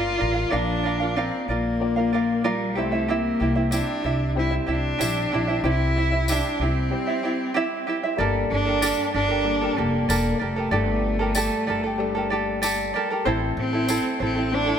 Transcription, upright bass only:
0.00 0.15 G1 medium
0.21 0.47 A1 medium
0.52 1.29 A#1 loud
1.48 2.77 A#1 medium
2.77 3.29 C2 medium
3.41 3.80 C2 medium
4.04 4.57 C2 medium
4.68 4.94 C2 medium
5.00 5.26 A#1 medium
5.33 5.59 A#1 medium
5.64 6.40 C2 loud
6.59 6.90 C2 medium
8.18 8.45 G1 loud
8.51 8.90 G1 medium
9.14 9.66 G1 medium
9.78 10.04 F1 medium
10.09 10.35 E1 loud
10.41 10.67 F1 medium
10.71 11.47 G1 loud
11.68 12.90 G1 medium
13.26 13.52 A1 loud
13.57 13.96 A1 loud
14.20 14.72 A1 medium

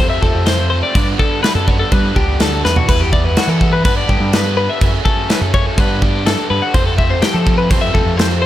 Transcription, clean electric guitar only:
0.10 0.22 E5 medium
0.22 0.46 A4 medium
0.46 0.69 C5 medium
0.70 0.82 C5 medium
0.83 1.07 D5 medium
1.19 1.42 A4 medium
1.43 1.55 B4 medium
1.55 1.68 A4 medium
1.68 1.79 C#5 medium
1.79 1.92 A4 medium
1.92 2.16 B4 medium
2.16 2.40 G4 medium
2.41 2.64 A4 medium
2.65 2.77 B4 medium
2.77 2.89 F#4 medium
2.89 3.01 B4 loud
3.00 3.12 G4 medium
3.13 3.25 D5 medium
3.25 3.37 B4 medium
3.37 3.49 F#4 medium
3.49 3.73 A4 medium
3.73 3.84 B4 medium
3.85 3.97 B4 medium
3.97 4.09 D5 medium
4.10 4.33 G4 medium
4.33 4.56 B4 medium
4.57 4.69 B4 medium
4.70 4.94 E5 medium
5.05 5.29 A4 medium
5.29 5.42 B4 medium
5.42 5.54 A4 medium
5.54 5.66 C#5 medium
5.66 5.78 A4 medium
5.78 6.02 B4 medium
6.02 6.26 G4 medium
6.26 6.50 A4 medium
6.50 6.62 B4 medium
6.62 6.74 F#4 medium
6.74 6.86 C5 loud
6.86 6.98 A4 medium
6.98 7.10 E5 medium
7.10 7.23 C5 medium
7.22 7.34 G4 medium
7.34 7.57 A4 medium
7.58 7.70 B4 medium
7.70 7.83 C5 medium
7.81 7.94 E5 medium
7.94 8.18 A4 medium
8.18 8.41 C5 medium
8.42 8.46 C5 medium

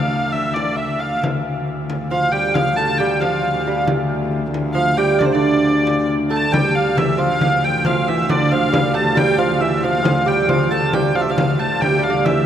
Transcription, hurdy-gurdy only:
0.00 0.32 F5 medium
0.32 0.54 E5 medium
0.54 0.77 D5 medium
0.76 0.99 E5 medium
0.99 1.21 F5 medium
2.12 2.32 F5 medium
2.32 2.54 G5 medium
2.54 2.77 F5 medium
2.76 2.98 A5 medium
2.98 3.21 G5 medium
3.20 3.83 F5 medium
4.74 4.97 F5 medium
4.97 5.20 G5 medium
5.19 5.26 D5 medium
5.25 5.33 C5 medium
5.32 6.08 D5 medium
6.30 6.52 A5 medium
6.52 6.75 G5 loud
6.75 6.97 F5 medium
6.97 7.19 E5 medium
7.19 7.64 F5 medium
7.64 7.86 G5 medium
7.86 8.08 F5 medium
8.08 8.30 E5 medium
8.30 8.52 D5 medium
8.52 8.96 F5 medium
8.94 9.17 A5 medium
9.17 9.39 G5 loud
9.39 9.61 F5 medium
9.61 9.83 E5 medium
9.83 10.28 F5 medium
10.28 10.50 G5 medium
10.49 10.71 F5 medium
10.70 10.94 A5 medium
10.94 11.16 G5 medium
11.16 11.22 F5 medium
11.21 11.31 E5 medium
11.31 11.60 F5 medium
11.59 11.81 A5 medium
11.81 12.03 G5 medium
12.03 12.25 F5 medium
12.25 12.45 E5 medium

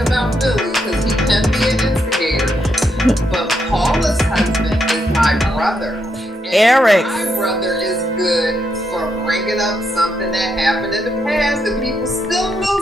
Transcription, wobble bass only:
0.06 0.57 A1 loud
0.92 1.43 G1 medium
1.44 1.95 A1 loud
2.30 2.73 A1 loud
2.82 3.33 A1 loud
3.68 4.02 E1 loud
4.03 4.19 C2 medium
4.20 4.71 A1 loud
5.06 5.42 D2 medium
5.41 5.57 E1 medium

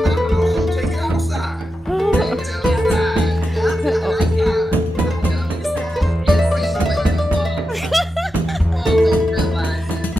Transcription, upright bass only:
0.05 0.29 E2 medium
0.32 0.56 E2 loud
0.57 0.82 E2 medium
0.84 1.08 E2 medium
1.09 1.83 E2 medium
1.87 2.11 E2 medium
2.13 2.61 E2 loud
2.64 2.89 D2 medium
2.90 3.14 E2 medium
3.16 4.16 E2 medium
4.20 4.44 E2 medium
4.46 4.70 E2 medium
4.71 4.96 E2 medium
4.97 5.22 E2 medium
5.22 5.97 E2 medium
6.01 6.26 E2 medium
6.28 6.76 E2 loud
6.79 7.04 D2 medium
7.05 7.29 E2 medium
7.31 8.31 E2 medium
8.34 8.59 E2 medium
8.60 8.85 E2 loud
8.86 9.11 E2 medium
9.12 9.37 E2 medium
9.37 10.12 E2 medium

